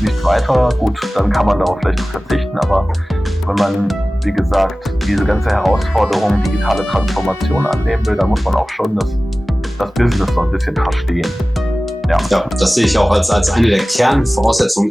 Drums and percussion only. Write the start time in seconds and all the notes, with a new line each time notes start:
0.07 kick, closed hi-hat, crash
0.39 closed hi-hat
0.55 kick
0.71 cross-stick, closed hi-hat
0.87 high bongo
1.02 finger snap, snare, closed hi-hat
1.18 kick, high bongo
1.34 kick, closed hi-hat
1.67 closed hi-hat
1.83 kick
1.97 finger snap, snare, closed hi-hat
2.14 high bongo
2.30 closed hi-hat, low bongo
2.62 kick, closed hi-hat
2.95 closed hi-hat
3.10 kick
3.26 cross-stick, snare, closed hi-hat
3.42 high bongo
3.58 finger snap, snare, closed hi-hat
3.74 high bongo
3.90 kick, closed hi-hat
4.22 closed hi-hat
4.38 kick
4.54 closed hi-hat
4.70 high bongo
4.85 kick, closed hi-hat, low bongo
5.01 finger snap, snare
5.18 kick, closed hi-hat
5.50 closed hi-hat
5.66 kick
5.82 cross-stick, closed hi-hat
5.98 high bongo
6.13 finger snap, snare, closed hi-hat
6.30 kick, high bongo
6.45 kick, closed hi-hat
6.77 closed hi-hat
6.93 kick
7.08 finger snap, snare, closed hi-hat
7.25 high bongo
7.40 closed hi-hat, low bongo
7.73 kick, closed hi-hat
8.05 closed hi-hat
8.21 kick
8.37 cross-stick, snare, closed hi-hat
8.53 high bongo
8.69 closed hi-hat
8.85 high bongo
9.01 kick, closed hi-hat
9.33 closed hi-hat
9.49 kick
9.64 cross-stick, snare, closed hi-hat
9.80 high bongo
9.96 kick, closed hi-hat, low bongo
10.12 finger snap, snare
10.28 kick, closed hi-hat
10.60 closed hi-hat
10.76 kick
10.92 cross-stick, closed hi-hat
11.08 high bongo
11.24 finger snap, snare, closed hi-hat
11.40 kick, high bongo
11.56 kick, closed hi-hat
11.88 closed hi-hat
12.04 kick
12.19 finger snap, snare, closed hi-hat
12.35 high bongo
12.51 closed hi-hat, low bongo
12.84 kick, closed hi-hat
13.16 closed hi-hat
13.32 kick
13.48 cross-stick, snare, closed hi-hat
13.63 high bongo
13.79 finger snap, snare, closed hi-hat
13.95 high bongo
14.11 kick, closed hi-hat
14.43 closed hi-hat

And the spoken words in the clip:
nichts weiter. Gut, dann kann man darauf vielleicht auch verzichten, aber wenn man, wie gesagt, diese ganze Herausforderung digitale Transformation annehmen will, dann muss man auch schon das, das Business so ein bisschen verstehen. Ja. ja, das sehe ich auch als, als eine der Kernvoraussetzungen,